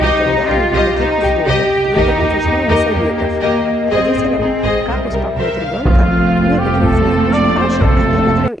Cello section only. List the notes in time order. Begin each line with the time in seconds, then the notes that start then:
0.01 D#4
0.48 F4
0.97 D#4
1.47 G4
1.96 D#4
2.93 A#3
3.91 C4
4.40 C4
4.88 G3
5.88 F2